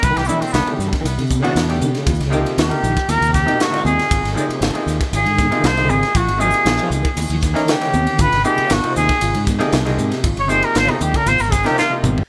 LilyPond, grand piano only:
\new Staff \with { instrumentName = "Grand piano" } { \time 4/4 \key aes \major \tempo 4 = 117 r16 <d' g'>16 <b, e a d' e'>8 r16 <b, e a d' g'>8 r16 <d' g'>16 r8 <b, e a d' ges'>16 r16 <b, e a d' g'>8. | r16 <ees' g'>16 <c f bes ees' g'>8 r16 <c f bes ees' bes'>8 r16 <ees' bes'>16 r8 <c f bes ees' g'>16 r16 <c f bes ees' f'>8. | r16 <ees' aes'>16 <c f bes ees' aes'>8 r16 <c f bes ees' aes'>8 r16 <ees' aes'>16 r8 <c f bes ees' f'>16 r16 <c f bes ees' aes'>8. | r16 <ees' aes'>16 <c f bes ees' aes'>8 r16 <c f bes ees' aes'>8 r16 <ees' g'>16 r8 <fes bes des' ees' bes'>16 r16 <fes bes des' ees' g'>8. |
r16 <ees' aes'>16 <c f bes ees' aes'>8 r16 <c f bes ees' f'>8 r16 <ees' f'>16 r8 <c f bes ees' aes'>16 r16 <c f bes ees' aes'>8. | r16 <ees' aes'>16 <c f bes ees' aes'>8 r16 <c f bes ees' aes'>8 r16 <ees' aes'>16 r8 <c f bes ees' bes'>16 r16 <c f bes ees' f'>8. | }